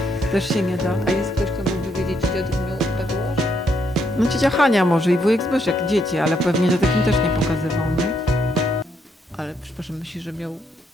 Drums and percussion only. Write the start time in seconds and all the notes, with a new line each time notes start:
0.22 kick, closed hi-hat
0.50 snare, closed hi-hat
0.80 closed hi-hat
1.08 snare, closed hi-hat
1.37 kick, closed hi-hat
1.66 snare, closed hi-hat
1.82 snare
1.95 closed hi-hat
2.24 kick, snare, closed hi-hat
2.52 kick, closed hi-hat
2.80 snare, closed hi-hat
3.09 closed hi-hat
3.38 snare, closed hi-hat
3.67 kick, closed hi-hat
3.96 snare, closed hi-hat
4.24 closed hi-hat
6.26 snare
6.40 snare
6.54 snare
6.69 snare
6.83 kick, snare, crash
7.12 kick, closed hi-hat
7.41 snare, closed hi-hat
7.70 closed hi-hat
7.98 snare, closed hi-hat
8.28 kick, closed hi-hat
8.56 snare, closed hi-hat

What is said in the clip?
też się nie da. A jest ktoś, kto mógłby wiedzieć, czy dziadek miał tatuaż? No ciocia Hania może i wujek Zbyszek, dzieci, ale pewnie dziadek im też nie pokazywał, nie? Ale przepraszam, myślisz, że miał